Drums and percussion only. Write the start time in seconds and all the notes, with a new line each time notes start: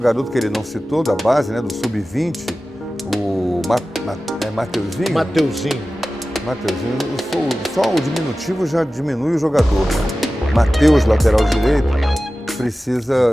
0.41 closed hi-hat
0.55 kick, snare, closed hi-hat
1.06 closed hi-hat
1.19 kick, snare, closed hi-hat
1.70 closed hi-hat
1.84 kick, snare, closed hi-hat
2.35 closed hi-hat
2.48 kick, snare, closed hi-hat
3.00 closed hi-hat
3.13 kick, snare, closed hi-hat
3.64 closed hi-hat
3.77 kick, closed hi-hat
3.96 snare
4.28 closed hi-hat
4.42 kick, snare, closed hi-hat
4.74 snare
4.92 closed hi-hat
5.06 kick, snare, closed hi-hat
5.39 snare
5.57 closed hi-hat
5.71 kick, snare, closed hi-hat
6.03 snare
6.22 closed hi-hat
6.36 kick, snare, closed hi-hat
6.68 snare
7.00 kick, snare, closed hi-hat
7.19 snare
7.33 snare
7.51 snare, closed hi-hat
7.65 kick, snare, closed hi-hat
7.84 snare
7.97 snare
8.16 snare, closed hi-hat
9.59 kick, closed hi-hat
9.91 snare, open hi-hat
10.09 closed hi-hat
10.23 snare, closed hi-hat
10.56 kick
10.74 closed hi-hat
10.88 closed hi-hat
11.20 kick, open hi-hat
11.38 closed hi-hat
11.52 snare, closed hi-hat
12.16 closed hi-hat
12.49 snare, open hi-hat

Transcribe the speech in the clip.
garoto que ele não citou, da base, né, do Sub-20, o Ma, Ma, é Mateuzinho? Mateuzinho. Mateuzinho. Só, só o diminutivo já diminui o jogador, né? Mateus, lateral direito, precisa